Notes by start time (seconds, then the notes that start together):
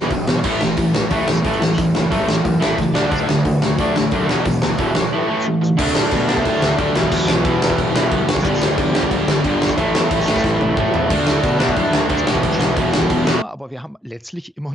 Already playing: E3
0.10 E1 E2 B2, kick, open hi-hat
0.27 E1 E2 B2, snare
0.44 A1 A2 E3 A3, kick, crash
0.61 A1 A2 E3, snare
0.77 A1 A2 E3, kick, open hi-hat
0.94 A1 A2 E3, snare
1.11 A1 A2 E3 A3, kick, open hi-hat
1.28 E1 A2 E3, snare
1.44 A1 A2 E3 A3, kick, open hi-hat
1.61 A1 A2 E3, snare
1.78 A1 A2 E3, kick, open hi-hat
1.95 F#1 A2 E3, snare
2.11 A1 A2 E3 A3, kick, open hi-hat
2.27 A2 E3, snare
2.44 F#2 A2 E3, kick, open hi-hat
2.60 A1 A2 E3 A3, snare
2.77 C#2 A2 E3, kick, open hi-hat
2.94 D2 D3 A3 D4, snare
3.11 D2 D3 A3 D4, kick, open hi-hat
3.28 D2 D3 A3, snare
3.45 D2 D3 A3, kick, open hi-hat
3.62 D2 D3 A3, snare
3.78 D2 D3 A3 D4, kick, open hi-hat
3.96 A1 D3 A3, snare
4.11 F#2 D3 A3 D4, kick, open hi-hat
4.29 E1 E2 B2 E3, snare
4.45 E1 E2 B2, kick, open hi-hat
4.62 D2 E2 B2, snare
4.78 E1 E2 B2 E3, kick, open hi-hat
4.95 E2 B2, snare
5.13 A2 E3 A3
5.29 A2 E3 A3
5.46 A2 E3
5.62 A2 E3
5.77 D2 D3 A3, kick, crash
5.81 D4
5.95 A2, snare
6.11 B2, kick, crash
6.28 D3 A3 D4, snare
6.37 kick
6.45 A2, kick, crash
6.62 D2, snare
6.77 D2 D3 A3 D4, kick, crash
6.94 E1 E2 B2 E3, snare
7.03 kick
7.12 D2, kick, crash
7.28 B1, snare
7.43 E1 E2 B2 E3, kick, crash
7.62 snare
7.70 kick
7.78 E1, kick, crash
7.93 E1 E2 B2 E3, snare
8.11 F#1, kick, crash
8.29 snare
8.36 kick
8.43 G1 G2 D3 G3, kick, crash
8.62 D2, snare
8.78 E2, kick, crash
8.92 G2 D3 G3, snare
9.03 kick
9.11 D2, kick, crash
9.27 G1, snare
9.43 G1 G2 D3 G3, kick, crash
9.62 snare
9.69 kick
9.76 A1 A2 E3 A3, kick, crash
9.94 E2, snare
10.11 A1, kick, crash
10.26 A2 E3 A3, snare
10.36 kick
10.44 A1, kick, snare
10.60 A1, high tom
10.76 A1 A2 E3 A3, kick, mid tom
10.94 floor tom
11.09 D2 D3 A3, kick, crash
11.13 D4
11.27 A2, snare
11.44 B2, kick, crash
11.59 D3 A3 D4, snare
11.69 kick
11.76 A2, kick, crash
11.93 D2, snare
12.08 D2 D3 A3, kick, crash
12.12 D4
12.25 E1 E2 B2 E3, snare
12.35 kick
12.43 D2, kick, crash
12.59 B1, snare
12.76 E1 E2 B2 E3, kick, crash
12.94 snare
13.02 kick
13.10 E1, kick, crash
13.25 E1 E2 B2 E3, snare